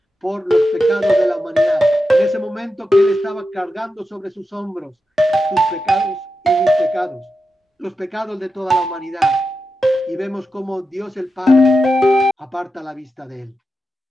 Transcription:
0, 0, Header, 1, 3, 480
1, 0, Start_track
1, 0, Tempo, 500000
1, 11818, End_track
2, 0, Start_track
2, 0, Title_t, "Flute"
2, 0, Program_c, 0, 73
2, 11026, Note_on_c, 0, 75, 82
2, 11376, Note_on_c, 0, 79, 86
2, 11391, Note_off_c, 0, 75, 0
2, 11818, Note_off_c, 0, 79, 0
2, 11818, End_track
3, 0, Start_track
3, 0, Title_t, "Balafon"
3, 0, Program_c, 1, 12
3, 487, Note_on_c, 1, 69, 69
3, 757, Note_off_c, 1, 69, 0
3, 774, Note_on_c, 1, 70, 69
3, 984, Note_on_c, 1, 75, 56
3, 999, Note_off_c, 1, 70, 0
3, 1052, Note_on_c, 1, 74, 74
3, 1059, Note_off_c, 1, 75, 0
3, 1475, Note_off_c, 1, 74, 0
3, 1502, Note_on_c, 1, 75, 83
3, 1730, Note_off_c, 1, 75, 0
3, 1738, Note_on_c, 1, 74, 75
3, 2005, Note_off_c, 1, 74, 0
3, 2017, Note_on_c, 1, 72, 85
3, 2767, Note_off_c, 1, 72, 0
3, 2802, Note_on_c, 1, 67, 71
3, 3985, Note_off_c, 1, 67, 0
3, 4974, Note_on_c, 1, 75, 73
3, 5120, Note_on_c, 1, 79, 75
3, 5129, Note_off_c, 1, 75, 0
3, 5345, Note_on_c, 1, 81, 88
3, 5359, Note_off_c, 1, 79, 0
3, 5637, Note_off_c, 1, 81, 0
3, 5650, Note_on_c, 1, 79, 88
3, 6171, Note_off_c, 1, 79, 0
3, 6202, Note_on_c, 1, 77, 76
3, 6395, Note_off_c, 1, 77, 0
3, 6401, Note_on_c, 1, 75, 68
3, 7312, Note_off_c, 1, 75, 0
3, 8356, Note_on_c, 1, 81, 82
3, 8851, Note_on_c, 1, 79, 83
3, 8869, Note_off_c, 1, 81, 0
3, 9434, Note_on_c, 1, 72, 63
3, 9444, Note_off_c, 1, 79, 0
3, 10316, Note_off_c, 1, 72, 0
3, 11011, Note_on_c, 1, 60, 78
3, 11187, Note_on_c, 1, 79, 57
3, 11354, Note_off_c, 1, 60, 0
3, 11366, Note_on_c, 1, 72, 57
3, 11541, Note_on_c, 1, 67, 76
3, 11699, Note_off_c, 1, 79, 0
3, 11714, Note_on_c, 1, 79, 56
3, 11818, Note_off_c, 1, 67, 0
3, 11818, Note_off_c, 1, 72, 0
3, 11818, Note_off_c, 1, 79, 0
3, 11818, End_track
0, 0, End_of_file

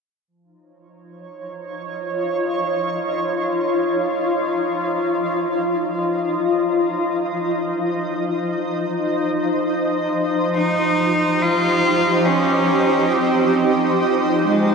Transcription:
0, 0, Header, 1, 3, 480
1, 0, Start_track
1, 0, Tempo, 500000
1, 14158, End_track
2, 0, Start_track
2, 0, Title_t, "Ambient pad"
2, 0, Program_c, 0, 92
2, 268, Note_on_c, 0, 53, 66
2, 416, Note_on_c, 0, 63, 71
2, 584, Note_on_c, 0, 73, 80
2, 808, Note_on_c, 0, 65, 69
2, 1241, Note_on_c, 0, 75, 85
2, 6263, Note_on_c, 0, 72, 76
2, 6525, Note_off_c, 0, 73, 0
2, 10247, Note_on_c, 0, 67, 89
2, 11195, Note_off_c, 0, 65, 0
2, 14158, Note_off_c, 0, 53, 0
2, 14158, Note_off_c, 0, 63, 0
2, 14158, Note_off_c, 0, 67, 0
2, 14158, Note_off_c, 0, 72, 0
2, 14158, Note_off_c, 0, 75, 0
2, 14158, End_track
3, 0, Start_track
3, 0, Title_t, "Cello"
3, 0, Program_c, 1, 42
3, 10126, Note_on_c, 1, 63, 92
3, 10963, Note_on_c, 1, 65, 99
3, 10978, Note_off_c, 1, 63, 0
3, 11762, Note_on_c, 1, 61, 89
3, 11776, Note_off_c, 1, 65, 0
3, 12607, Note_on_c, 1, 60, 79
3, 12622, Note_off_c, 1, 61, 0
3, 13431, Note_off_c, 1, 60, 0
3, 13854, Note_on_c, 1, 56, 77
3, 14158, Note_off_c, 1, 56, 0
3, 14158, End_track
0, 0, End_of_file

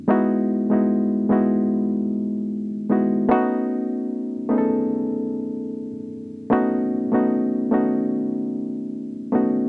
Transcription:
0, 0, Header, 1, 2, 480
1, 0, Start_track
1, 0, Tempo, 804290
1, 56, Time_signature, 4, 2, 24, 8
1, 5782, End_track
2, 0, Start_track
2, 0, Title_t, "Reed electric piano"
2, 0, Program_c, 0, 4
2, 0, Control_c, 0, 64, 127
2, 0, Note_on_c, 0, 57, 69
2, 0, Note_on_c, 0, 59, 65
2, 0, Note_on_c, 0, 61, 67
2, 0, Note_on_c, 0, 63, 62
2, 0, Note_on_c, 0, 66, 73
2, 46, Note_on_c, 0, 56, 90
2, 51, Note_off_c, 0, 59, 0
2, 51, Note_on_c, 0, 59, 85
2, 54, Note_off_c, 0, 63, 0
2, 54, Note_on_c, 0, 63, 87
2, 59, Note_on_c, 0, 64, 87
2, 63, Note_off_c, 0, 66, 0
2, 63, Note_on_c, 0, 66, 103
2, 64, Control_c, 0, 64, 0
2, 66, Note_off_c, 0, 61, 0
2, 69, Note_off_c, 0, 57, 0
2, 180, Control_c, 0, 64, 127
2, 365, Note_off_c, 0, 56, 0
2, 367, Note_off_c, 0, 59, 0
2, 369, Note_off_c, 0, 63, 0
2, 371, Note_off_c, 0, 64, 0
2, 373, Note_off_c, 0, 66, 0
2, 418, Note_on_c, 0, 56, 64
2, 425, Note_on_c, 0, 59, 55
2, 427, Note_on_c, 0, 63, 59
2, 436, Note_on_c, 0, 64, 60
2, 436, Note_on_c, 0, 66, 66
2, 725, Note_off_c, 0, 56, 0
2, 728, Note_off_c, 0, 59, 0
2, 729, Note_off_c, 0, 63, 0
2, 733, Note_off_c, 0, 64, 0
2, 734, Note_off_c, 0, 66, 0
2, 773, Note_on_c, 0, 56, 73
2, 777, Note_on_c, 0, 59, 65
2, 783, Note_on_c, 0, 63, 65
2, 786, Note_on_c, 0, 64, 70
2, 790, Note_on_c, 0, 66, 78
2, 1606, Note_off_c, 0, 56, 0
2, 1608, Note_off_c, 0, 59, 0
2, 1611, Note_off_c, 0, 63, 0
2, 1613, Note_off_c, 0, 64, 0
2, 1614, Note_off_c, 0, 66, 0
2, 1728, Note_on_c, 0, 56, 68
2, 1730, Note_on_c, 0, 59, 67
2, 1736, Note_on_c, 0, 63, 71
2, 1739, Note_on_c, 0, 64, 66
2, 1744, Note_on_c, 0, 66, 84
2, 1940, Note_off_c, 0, 56, 0
2, 1941, Note_off_c, 0, 59, 0
2, 1944, Note_off_c, 0, 63, 0
2, 1946, Note_off_c, 0, 64, 0
2, 1948, Note_off_c, 0, 66, 0
2, 1961, Note_on_c, 0, 57, 94
2, 1965, Note_on_c, 0, 59, 89
2, 1971, Note_on_c, 0, 61, 86
2, 1975, Note_on_c, 0, 63, 89
2, 1978, Note_on_c, 0, 66, 112
2, 1983, Control_c, 0, 64, 0
2, 2078, Control_c, 0, 64, 127
2, 2594, Note_off_c, 0, 57, 0
2, 2596, Note_off_c, 0, 59, 0
2, 2599, Note_off_c, 0, 61, 0
2, 2601, Note_off_c, 0, 63, 0
2, 2603, Note_off_c, 0, 66, 0
2, 2679, Note_on_c, 0, 57, 70
2, 2681, Note_on_c, 0, 59, 66
2, 2689, Note_on_c, 0, 61, 69
2, 2691, Note_on_c, 0, 63, 66
2, 2696, Note_on_c, 0, 68, 65
2, 2733, Note_on_c, 0, 69, 80
2, 2738, Note_off_c, 0, 68, 0
2, 3520, Note_off_c, 0, 57, 0
2, 3521, Note_off_c, 0, 59, 0
2, 3525, Note_off_c, 0, 61, 0
2, 3525, Note_off_c, 0, 63, 0
2, 3547, Note_off_c, 0, 69, 0
2, 3878, Note_on_c, 0, 57, 88
2, 3884, Note_on_c, 0, 59, 85
2, 3888, Note_on_c, 0, 61, 86
2, 3893, Note_on_c, 0, 63, 87
2, 3895, Note_on_c, 0, 66, 111
2, 4202, Note_off_c, 0, 57, 0
2, 4205, Note_off_c, 0, 59, 0
2, 4207, Note_off_c, 0, 61, 0
2, 4209, Note_off_c, 0, 63, 0
2, 4210, Note_off_c, 0, 66, 0
2, 4248, Note_on_c, 0, 57, 66
2, 4253, Note_on_c, 0, 59, 61
2, 4257, Note_on_c, 0, 61, 56
2, 4262, Note_on_c, 0, 63, 64
2, 4264, Note_on_c, 0, 66, 73
2, 4561, Note_off_c, 0, 57, 0
2, 4563, Note_off_c, 0, 59, 0
2, 4565, Note_off_c, 0, 61, 0
2, 4568, Note_off_c, 0, 63, 0
2, 4569, Note_off_c, 0, 66, 0
2, 4603, Note_on_c, 0, 57, 70
2, 4604, Note_on_c, 0, 59, 62
2, 4607, Note_on_c, 0, 61, 66
2, 4614, Note_on_c, 0, 63, 62
2, 4619, Note_on_c, 0, 66, 77
2, 5442, Note_off_c, 0, 57, 0
2, 5442, Note_off_c, 0, 59, 0
2, 5444, Note_off_c, 0, 61, 0
2, 5447, Note_off_c, 0, 63, 0
2, 5450, Note_off_c, 0, 66, 0
2, 5564, Note_on_c, 0, 57, 72
2, 5565, Note_on_c, 0, 59, 67
2, 5572, Note_on_c, 0, 61, 65
2, 5576, Note_on_c, 0, 63, 66
2, 5582, Note_on_c, 0, 66, 78
2, 5779, Note_off_c, 0, 57, 0
2, 5780, Note_off_c, 0, 59, 0
2, 5782, Note_off_c, 0, 61, 0
2, 5782, Note_off_c, 0, 63, 0
2, 5782, Note_off_c, 0, 66, 0
2, 5782, End_track
0, 0, End_of_file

